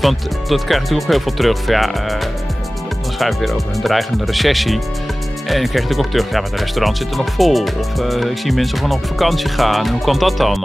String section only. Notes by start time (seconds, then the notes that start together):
Already playing: A3 C#4 G4
0.31 D3 F#4 C#5
1.41 G3 D4 F#4 B4
2.23 E3 B3 G4
3.32 A3 C#5
4.68 D3 F#4
5.77 G3 D4 B4
6.59 E3 B3 D4 G4
7.68 A3 G4 C#5
9.04 D3 F#4
10.13 G3 D4 B4